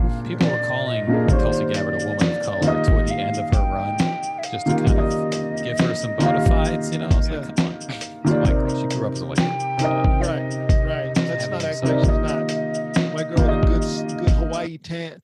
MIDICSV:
0, 0, Header, 1, 4, 480
1, 0, Start_track
1, 0, Key_signature, -3, "major"
1, 0, Tempo, 895522
1, 691, Time_signature, 4, 2, 24, 8
1, 7863, End_track
2, 0, Start_track
2, 0, Title_t, "Flute"
2, 0, Program_c, 0, 73
2, 0, Note_on_c, 0, 77, 108
2, 86, Note_off_c, 0, 77, 0
2, 223, Note_on_c, 0, 74, 95
2, 461, Note_on_c, 0, 75, 86
2, 469, Note_off_c, 0, 74, 0
2, 701, Note_on_c, 0, 72, 87
2, 709, Note_off_c, 0, 75, 0
2, 941, Note_on_c, 0, 74, 77
2, 949, Note_off_c, 0, 72, 0
2, 1176, Note_off_c, 0, 74, 0
2, 1180, Note_on_c, 0, 74, 88
2, 1425, Note_on_c, 0, 75, 91
2, 1433, Note_off_c, 0, 74, 0
2, 1661, Note_on_c, 0, 77, 88
2, 1669, Note_off_c, 0, 75, 0
2, 1894, Note_on_c, 0, 79, 92
2, 1902, Note_off_c, 0, 77, 0
2, 2347, Note_on_c, 0, 76, 62
2, 2355, Note_off_c, 0, 79, 0
2, 2377, Note_on_c, 0, 77, 89
2, 2385, Note_off_c, 0, 76, 0
2, 2614, Note_off_c, 0, 77, 0
2, 2621, Note_on_c, 0, 75, 84
2, 4035, Note_off_c, 0, 75, 0
2, 5030, Note_on_c, 0, 79, 106
2, 5473, Note_on_c, 0, 74, 64
2, 5481, Note_off_c, 0, 79, 0
2, 5507, Note_on_c, 0, 75, 94
2, 5515, Note_off_c, 0, 74, 0
2, 5978, Note_off_c, 0, 75, 0
2, 5981, Note_on_c, 0, 75, 89
2, 6200, Note_off_c, 0, 75, 0
2, 6223, Note_on_c, 0, 75, 84
2, 7863, Note_off_c, 0, 75, 0
2, 7863, End_track
3, 0, Start_track
3, 0, Title_t, "Felt piano"
3, 0, Program_c, 1, 0
3, 0, Control_c, 1, 64, 127
3, 0, Note_on_c, 1, 46, 79
3, 0, Note_on_c, 1, 58, 78
3, 0, Note_on_c, 1, 62, 77
3, 0, Note_on_c, 1, 68, 79
3, 0, Note_on_c, 1, 74, 93
3, 128, Note_off_c, 1, 46, 0
3, 133, Note_off_c, 1, 58, 0
3, 137, Note_off_c, 1, 62, 0
3, 142, Note_off_c, 1, 68, 0
3, 146, Note_off_c, 1, 74, 0
3, 575, Note_on_c, 1, 46, 67
3, 586, Note_on_c, 1, 58, 65
3, 595, Note_on_c, 1, 62, 66
3, 604, Note_on_c, 1, 68, 61
3, 611, Note_on_c, 1, 70, 77
3, 649, Note_off_c, 1, 46, 0
3, 654, Note_off_c, 1, 58, 0
3, 659, Note_off_c, 1, 62, 0
3, 664, Note_off_c, 1, 68, 0
3, 667, Note_off_c, 1, 70, 0
3, 675, Note_on_c, 1, 51, 67
3, 685, Note_on_c, 1, 58, 61
3, 694, Note_on_c, 1, 65, 62
3, 697, Control_c, 1, 64, 0
3, 702, Note_on_c, 1, 67, 64
3, 712, Note_on_c, 1, 73, 59
3, 741, Note_off_c, 1, 73, 0
3, 746, Note_on_c, 1, 74, 73
3, 783, Control_c, 1, 64, 127
3, 1157, Note_off_c, 1, 51, 0
3, 1162, Note_off_c, 1, 58, 0
3, 1166, Note_off_c, 1, 65, 0
3, 1170, Note_off_c, 1, 67, 0
3, 1192, Note_off_c, 1, 74, 0
3, 1400, Note_on_c, 1, 51, 68
3, 1409, Note_on_c, 1, 58, 64
3, 1416, Note_on_c, 1, 65, 61
3, 1425, Note_on_c, 1, 67, 67
3, 1434, Note_on_c, 1, 75, 78
3, 2049, Note_off_c, 1, 51, 0
3, 2054, Note_off_c, 1, 58, 0
3, 2057, Note_off_c, 1, 65, 0
3, 2061, Note_off_c, 1, 67, 0
3, 2066, Note_off_c, 1, 75, 0
3, 2497, Note_on_c, 1, 51, 71
3, 2505, Note_on_c, 1, 58, 65
3, 2513, Note_on_c, 1, 65, 67
3, 2522, Note_on_c, 1, 67, 62
3, 2531, Note_on_c, 1, 70, 74
3, 2570, Note_off_c, 1, 51, 0
3, 2574, Note_off_c, 1, 58, 0
3, 2578, Note_off_c, 1, 65, 0
3, 2583, Note_off_c, 1, 67, 0
3, 2587, Note_off_c, 1, 70, 0
3, 2597, Note_on_c, 1, 51, 67
3, 2608, Note_on_c, 1, 58, 58
3, 2617, Note_on_c, 1, 65, 66
3, 2625, Note_on_c, 1, 67, 61
3, 2634, Note_on_c, 1, 74, 56
3, 2662, Note_off_c, 1, 74, 0
3, 2669, Note_on_c, 1, 75, 73
3, 3078, Note_off_c, 1, 51, 0
3, 3083, Note_off_c, 1, 58, 0
3, 3088, Note_off_c, 1, 65, 0
3, 3092, Note_off_c, 1, 67, 0
3, 3114, Note_off_c, 1, 75, 0
3, 3319, Note_on_c, 1, 51, 86
3, 3329, Note_on_c, 1, 58, 80
3, 3337, Note_on_c, 1, 65, 75
3, 3345, Note_on_c, 1, 67, 80
3, 3355, Note_on_c, 1, 77, 92
3, 3968, Note_off_c, 1, 51, 0
3, 3973, Note_off_c, 1, 58, 0
3, 3977, Note_off_c, 1, 65, 0
3, 3981, Note_off_c, 1, 67, 0
3, 3986, Note_off_c, 1, 77, 0
3, 4419, Note_on_c, 1, 51, 86
3, 4429, Note_on_c, 1, 58, 79
3, 4436, Note_on_c, 1, 65, 81
3, 4447, Note_on_c, 1, 67, 76
3, 4455, Note_on_c, 1, 74, 92
3, 4491, Note_off_c, 1, 51, 0
3, 4496, Note_off_c, 1, 58, 0
3, 4500, Note_off_c, 1, 65, 0
3, 4505, Note_off_c, 1, 67, 0
3, 4509, Note_off_c, 1, 74, 0
3, 4518, Note_on_c, 1, 48, 78
3, 4528, Note_on_c, 1, 60, 78
3, 4537, Note_on_c, 1, 63, 75
3, 4539, Control_c, 1, 64, 0
3, 4546, Note_on_c, 1, 70, 79
3, 4554, Note_on_c, 1, 74, 88
3, 4628, Control_c, 1, 64, 127
3, 4998, Note_off_c, 1, 48, 0
3, 5003, Note_off_c, 1, 60, 0
3, 5008, Note_off_c, 1, 63, 0
3, 5012, Note_off_c, 1, 70, 0
3, 5016, Note_off_c, 1, 74, 0
3, 5239, Note_on_c, 1, 48, 75
3, 5250, Note_on_c, 1, 60, 63
3, 5258, Note_on_c, 1, 63, 67
3, 5267, Note_on_c, 1, 70, 70
3, 5276, Note_on_c, 1, 75, 84
3, 5889, Note_off_c, 1, 48, 0
3, 5894, Note_off_c, 1, 60, 0
3, 5898, Note_off_c, 1, 63, 0
3, 5902, Note_off_c, 1, 70, 0
3, 5907, Note_off_c, 1, 75, 0
3, 6337, Note_on_c, 1, 48, 75
3, 6347, Note_on_c, 1, 60, 66
3, 6355, Note_on_c, 1, 63, 67
3, 6363, Note_on_c, 1, 70, 66
3, 6373, Note_on_c, 1, 74, 80
3, 6410, Note_off_c, 1, 48, 0
3, 6415, Note_off_c, 1, 60, 0
3, 6419, Note_off_c, 1, 63, 0
3, 6423, Note_off_c, 1, 70, 0
3, 6428, Note_off_c, 1, 74, 0
3, 6441, Note_on_c, 1, 51, 66
3, 6450, Note_on_c, 1, 58, 63
3, 6457, Control_c, 1, 64, 0
3, 6458, Note_on_c, 1, 65, 63
3, 6467, Note_on_c, 1, 67, 67
3, 6477, Note_on_c, 1, 75, 71
3, 6540, Control_c, 1, 64, 127
3, 6920, Note_off_c, 1, 51, 0
3, 6924, Note_off_c, 1, 58, 0
3, 6928, Note_off_c, 1, 65, 0
3, 6933, Note_off_c, 1, 67, 0
3, 6938, Note_off_c, 1, 75, 0
3, 7160, Note_on_c, 1, 51, 86
3, 7169, Note_on_c, 1, 58, 76
3, 7174, Note_on_c, 1, 65, 78
3, 7183, Note_on_c, 1, 67, 81
3, 7193, Note_on_c, 1, 74, 71
3, 7222, Note_off_c, 1, 74, 0
3, 7228, Note_on_c, 1, 75, 91
3, 7809, Note_off_c, 1, 51, 0
3, 7813, Note_off_c, 1, 58, 0
3, 7816, Note_off_c, 1, 65, 0
3, 7821, Note_off_c, 1, 67, 0
3, 7843, Note_off_c, 1, 75, 0
3, 7863, End_track
4, 0, Start_track
4, 0, Title_t, "Drums"
4, 218, Note_on_c, 9, 38, 95
4, 271, Note_off_c, 9, 38, 0
4, 689, Note_on_c, 9, 36, 96
4, 693, Note_on_c, 9, 82, 74
4, 742, Note_off_c, 9, 36, 0
4, 746, Note_off_c, 9, 82, 0
4, 818, Note_on_c, 9, 82, 44
4, 871, Note_off_c, 9, 82, 0
4, 934, Note_on_c, 9, 42, 68
4, 934, Note_on_c, 9, 82, 49
4, 987, Note_off_c, 9, 42, 0
4, 987, Note_off_c, 9, 82, 0
4, 1069, Note_on_c, 9, 82, 44
4, 1123, Note_off_c, 9, 82, 0
4, 1175, Note_on_c, 9, 82, 60
4, 1186, Note_on_c, 9, 38, 94
4, 1228, Note_off_c, 9, 82, 0
4, 1240, Note_off_c, 9, 38, 0
4, 1303, Note_on_c, 9, 82, 40
4, 1356, Note_off_c, 9, 82, 0
4, 1407, Note_on_c, 9, 42, 62
4, 1407, Note_on_c, 9, 82, 45
4, 1460, Note_off_c, 9, 42, 0
4, 1460, Note_off_c, 9, 82, 0
4, 1543, Note_on_c, 9, 36, 83
4, 1597, Note_off_c, 9, 36, 0
4, 1647, Note_on_c, 9, 82, 65
4, 1701, Note_off_c, 9, 82, 0
4, 1790, Note_on_c, 9, 82, 44
4, 1843, Note_off_c, 9, 82, 0
4, 1889, Note_on_c, 9, 36, 80
4, 1893, Note_on_c, 9, 42, 49
4, 1893, Note_on_c, 9, 82, 36
4, 1943, Note_off_c, 9, 36, 0
4, 1947, Note_off_c, 9, 42, 0
4, 1947, Note_off_c, 9, 82, 0
4, 2137, Note_on_c, 9, 82, 75
4, 2143, Note_on_c, 9, 38, 105
4, 2190, Note_off_c, 9, 82, 0
4, 2196, Note_off_c, 9, 38, 0
4, 2267, Note_on_c, 9, 82, 49
4, 2321, Note_off_c, 9, 82, 0
4, 2377, Note_on_c, 9, 42, 56
4, 2377, Note_on_c, 9, 82, 39
4, 2430, Note_off_c, 9, 42, 0
4, 2430, Note_off_c, 9, 82, 0
4, 2515, Note_on_c, 9, 82, 46
4, 2569, Note_off_c, 9, 82, 0
4, 2610, Note_on_c, 9, 36, 103
4, 2613, Note_on_c, 9, 82, 71
4, 2664, Note_off_c, 9, 36, 0
4, 2666, Note_off_c, 9, 82, 0
4, 2737, Note_on_c, 9, 82, 42
4, 2790, Note_off_c, 9, 82, 0
4, 2851, Note_on_c, 9, 42, 70
4, 2851, Note_on_c, 9, 82, 48
4, 2905, Note_off_c, 9, 42, 0
4, 2905, Note_off_c, 9, 82, 0
4, 2986, Note_on_c, 9, 82, 44
4, 3040, Note_off_c, 9, 82, 0
4, 3095, Note_on_c, 9, 82, 64
4, 3106, Note_on_c, 9, 38, 97
4, 3148, Note_off_c, 9, 82, 0
4, 3160, Note_off_c, 9, 38, 0
4, 3223, Note_on_c, 9, 82, 42
4, 3276, Note_off_c, 9, 82, 0
4, 3326, Note_on_c, 9, 42, 61
4, 3326, Note_on_c, 9, 82, 47
4, 3379, Note_off_c, 9, 42, 0
4, 3379, Note_off_c, 9, 82, 0
4, 3463, Note_on_c, 9, 36, 86
4, 3517, Note_off_c, 9, 36, 0
4, 3564, Note_on_c, 9, 82, 61
4, 3617, Note_off_c, 9, 82, 0
4, 3710, Note_on_c, 9, 82, 44
4, 3764, Note_off_c, 9, 82, 0
4, 3809, Note_on_c, 9, 36, 80
4, 3811, Note_on_c, 9, 42, 48
4, 3811, Note_on_c, 9, 82, 35
4, 3863, Note_off_c, 9, 36, 0
4, 3864, Note_off_c, 9, 42, 0
4, 3864, Note_off_c, 9, 82, 0
4, 4056, Note_on_c, 9, 82, 72
4, 4062, Note_on_c, 9, 38, 98
4, 4109, Note_off_c, 9, 82, 0
4, 4116, Note_off_c, 9, 38, 0
4, 4186, Note_on_c, 9, 82, 50
4, 4239, Note_off_c, 9, 82, 0
4, 4294, Note_on_c, 9, 42, 53
4, 4294, Note_on_c, 9, 82, 40
4, 4348, Note_off_c, 9, 42, 0
4, 4348, Note_off_c, 9, 82, 0
4, 4432, Note_on_c, 9, 82, 48
4, 4486, Note_off_c, 9, 82, 0
4, 4530, Note_on_c, 9, 36, 103
4, 4531, Note_on_c, 9, 82, 67
4, 4583, Note_off_c, 9, 36, 0
4, 4585, Note_off_c, 9, 82, 0
4, 4658, Note_on_c, 9, 82, 45
4, 4712, Note_off_c, 9, 82, 0
4, 4773, Note_on_c, 9, 42, 71
4, 4773, Note_on_c, 9, 82, 50
4, 4827, Note_off_c, 9, 42, 0
4, 4827, Note_off_c, 9, 82, 0
4, 4906, Note_on_c, 9, 82, 46
4, 4959, Note_off_c, 9, 82, 0
4, 5015, Note_on_c, 9, 82, 61
4, 5026, Note_on_c, 9, 38, 95
4, 5069, Note_off_c, 9, 82, 0
4, 5080, Note_off_c, 9, 38, 0
4, 5144, Note_on_c, 9, 82, 43
4, 5198, Note_off_c, 9, 82, 0
4, 5248, Note_on_c, 9, 42, 65
4, 5248, Note_on_c, 9, 82, 44
4, 5301, Note_off_c, 9, 42, 0
4, 5301, Note_off_c, 9, 82, 0
4, 5384, Note_on_c, 9, 36, 85
4, 5438, Note_off_c, 9, 36, 0
4, 5486, Note_on_c, 9, 82, 64
4, 5540, Note_off_c, 9, 82, 0
4, 5633, Note_on_c, 9, 82, 43
4, 5687, Note_off_c, 9, 82, 0
4, 5731, Note_on_c, 9, 36, 74
4, 5734, Note_on_c, 9, 42, 50
4, 5734, Note_on_c, 9, 82, 37
4, 5785, Note_off_c, 9, 36, 0
4, 5787, Note_off_c, 9, 42, 0
4, 5787, Note_off_c, 9, 82, 0
4, 5977, Note_on_c, 9, 82, 72
4, 5983, Note_on_c, 9, 38, 104
4, 6031, Note_off_c, 9, 82, 0
4, 6037, Note_off_c, 9, 38, 0
4, 6109, Note_on_c, 9, 82, 49
4, 6163, Note_off_c, 9, 82, 0
4, 6218, Note_on_c, 9, 42, 55
4, 6218, Note_on_c, 9, 82, 38
4, 6271, Note_off_c, 9, 42, 0
4, 6271, Note_off_c, 9, 82, 0
4, 6355, Note_on_c, 9, 82, 47
4, 6409, Note_off_c, 9, 82, 0
4, 6451, Note_on_c, 9, 36, 103
4, 6454, Note_on_c, 9, 82, 69
4, 6505, Note_off_c, 9, 36, 0
4, 6507, Note_off_c, 9, 82, 0
4, 6582, Note_on_c, 9, 82, 45
4, 6635, Note_off_c, 9, 82, 0
4, 6693, Note_on_c, 9, 42, 69
4, 6693, Note_on_c, 9, 82, 51
4, 6747, Note_off_c, 9, 42, 0
4, 6747, Note_off_c, 9, 82, 0
4, 6830, Note_on_c, 9, 82, 44
4, 6884, Note_off_c, 9, 82, 0
4, 6936, Note_on_c, 9, 82, 59
4, 6947, Note_on_c, 9, 38, 95
4, 6989, Note_off_c, 9, 82, 0
4, 7001, Note_off_c, 9, 38, 0
4, 7062, Note_on_c, 9, 82, 41
4, 7116, Note_off_c, 9, 82, 0
4, 7168, Note_on_c, 9, 42, 65
4, 7168, Note_on_c, 9, 82, 44
4, 7170, Note_on_c, 9, 36, 83
4, 7221, Note_off_c, 9, 42, 0
4, 7221, Note_off_c, 9, 82, 0
4, 7224, Note_off_c, 9, 36, 0
4, 7305, Note_on_c, 9, 36, 87
4, 7359, Note_off_c, 9, 36, 0
4, 7407, Note_on_c, 9, 82, 63
4, 7461, Note_off_c, 9, 82, 0
4, 7551, Note_on_c, 9, 82, 44
4, 7605, Note_off_c, 9, 82, 0
4, 7650, Note_on_c, 9, 36, 83
4, 7653, Note_on_c, 9, 42, 50
4, 7653, Note_on_c, 9, 82, 37
4, 7703, Note_off_c, 9, 36, 0
4, 7707, Note_off_c, 9, 42, 0
4, 7707, Note_off_c, 9, 82, 0
4, 7789, Note_on_c, 9, 82, 41
4, 7843, Note_off_c, 9, 82, 0
4, 7863, End_track
0, 0, End_of_file